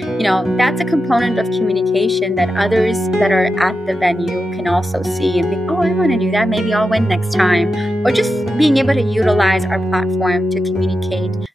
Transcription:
Already playing: F#3 F#4
0.02 D#4
0.07 B2
0.45 F#3
1.19 F#3 F#4
2.37 F#2 F#3 C#4 F#4 A#4
2.76 F#3 F#4
3.13 G#4
3.54 F#3
3.92 C#4
4.28 A#4
4.68 F#2
5.05 F#3 F#4
5.43 G#4
5.82 F#3
6.57 A#4
6.95 G#2 A#4
7.34 G#3 F#4
7.73 G#4
8.09 B2 A#4
8.46 A#2 G#4
8.84 G#2
9.22 F#2 F#4
9.60 F#3
10.75 F#2
11.13 G#2

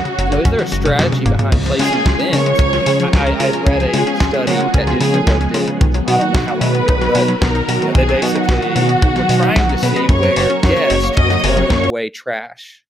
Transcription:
Already playing: C#3 F#3 G#3 F#4
0.05 C#3, closed hi-hat
0.18 F#1 F#3, closed hi-hat
0.32 A#3, closed hi-hat
0.45 F#2 C#4, kick, closed hi-hat, high tom
0.59 F#4, snare, closed hi-hat, high tom
0.72 F#1 F#4, closed hi-hat
0.85 C#4, closed hi-hat, mid tom
0.99 F#2 A#3, snare, closed hi-hat, mid tom
1.12 C#3, closed hi-hat, mid tom
1.26 F#1 A#3, closed hi-hat, mid tom
1.39 C#3, closed hi-hat, mid tom
1.52 C#2 C#3 F3 G#3 C#4 G#4, kick, closed hi-hat, crash
1.66 F3, closed hi-hat
1.79 C#3 G#3 C#4 F4 G#4 G#5, open hi-hat
1.93 C#4, closed hi-hat
2.06 C#2 F4, kick, snare, closed hi-hat
2.20 C#3, closed hi-hat
2.33 C#3 F3 G#3 C#4 F4 A#4 C#5 C#6, open hi-hat
2.46 G#3, closed hi-hat
2.59 C#2 C#4, kick, closed hi-hat
2.73 F4, snare, closed hi-hat
2.86 C#3 G#3 C#4 F4 G#4, open hi-hat
3.00 F3, closed hi-hat
3.13 C#2 G#3 A#4 A#5, kick, snare, closed hi-hat
3.27 C#4, closed hi-hat
3.40 C#3 G#3 C#4 F4 G#4, open hi-hat
3.53 C#3, closed hi-hat
3.67 C#2 C#3 B3 G#4 G#5, kick, closed hi-hat
3.80 F3, closed hi-hat
3.93 C#3 G#3 C#4 F4 G#4, open hi-hat
4.07 C#4, closed hi-hat
4.20 C#2 F4, kick, snare, closed hi-hat
4.34 C#3, closed hi-hat
4.47 C#3 F3 G#3 C#4 F4 F#4 A#4 F#5, open hi-hat
4.61 G#3, closed hi-hat
4.74 C#2 C#4 G#4 G#5, kick, closed hi-hat
4.87 F4, snare, closed hi-hat
5.00 C#3 G#3 C#4 F4 G#4 G#5, open hi-hat
5.14 F3, closed hi-hat
5.27 C#2 G#3, kick, snare, closed hi-hat
5.41 C#4, closed hi-hat
5.54 C#3 G#3 C#4 F4 G#4, open hi-hat
5.68 C#3, closed hi-hat
5.81 B1 D#3 F#3 F#4, kick, closed hi-hat
5.94 F#3, closed hi-hat
6.08 B2 F#3 B3 D#4 F#4 F#5, open hi-hat
6.21 D#4, closed hi-hat
6.35 B1 F#4, kick, snare, closed hi-hat
6.48 D#3, closed hi-hat
6.61 B2 F#3 B3 D#4 G#4 B4 B5, open hi-hat
6.75 B3, closed hi-hat
6.88 B1 D#4, kick, closed hi-hat
7.01 F#4, snare, closed hi-hat
7.15 B2 D#3 F#3 B3 D#4 F#4, open hi-hat
7.28 F#3, closed hi-hat
7.42 B1 B3 A#4 A#5, kick, snare, closed hi-hat
7.55 D#4, closed hi-hat
7.68 B2 F#3 B3 D#4 F#4, open hi-hat
7.82 D#3, closed hi-hat
7.95 B1 D#3 G#4 G#5, kick, closed hi-hat
8.09 F#3, closed hi-hat
8.22 B2 F#3 B3 D#4 F#4 F#5, open hi-hat
8.35 D#4, closed hi-hat
8.49 B1 F#4, kick, snare, closed hi-hat
8.62 D#3, closed hi-hat
8.75 B2 F#3 B3 D#4 G#4, open hi-hat
8.89 B3, closed hi-hat
9.02 B1 D#4, kick, closed hi-hat
9.16 F#4, snare, closed hi-hat
9.29 B2 F#3 B3 D#4 F#4, open hi-hat
9.42 D#4, closed hi-hat
9.56 B1 F#4, kick, snare, closed hi-hat
9.69 D#4, closed hi-hat
9.83 B2 A#3 B3 C#4 F#4 G#4 B4 B5, open hi-hat
9.96 D#5, closed hi-hat
10.09 F#2 C#3 A#3 F#4 C#5 C#6, kick, closed hi-hat
10.23 F#3, closed hi-hat
10.36 F#1 A#3 C#4 F#4 A#4, open hi-hat
10.50 C#4, closed hi-hat
10.63 F#2 F#4 C#5 C#6, kick, snare, closed hi-hat
10.77 C#3, closed hi-hat
10.90 F#1 F#3 A#3 C#4 F#4 C#5, open hi-hat
11.03 A#3, closed hi-hat
11.17 F#2 C#4 D#5 D#6, kick, closed hi-hat
11.30 F#4, snare, closed hi-hat
11.43 F#1 C#3 A#3 C#4 F#4 A#4 C#5 C#6, open hi-hat
11.57 F#3, closed hi-hat
11.70 F#2 A#3, kick, snare, closed hi-hat
11.84 C#4, closed hi-hat

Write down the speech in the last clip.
you know, is there a strategy behind placing the bins? I, I had read a study that Disney World did. I don't know how long ago, but you know, they basically were trying to see where guests were throwing away trash.